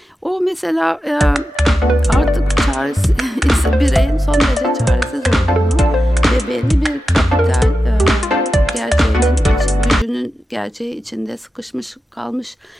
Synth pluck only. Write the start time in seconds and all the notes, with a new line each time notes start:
1.21 D5
1.59 D5
1.90 B4
2.28 D5
3.73 C5
3.96 E5
4.34 D5
4.57 D5
4.87 C5
5.25 C5
5.56 A4
5.94 C5
7.39 A#4
7.62 A4
8.00 G4
8.23 F4
8.53 D5
8.91 D5
9.22 B4
9.60 D5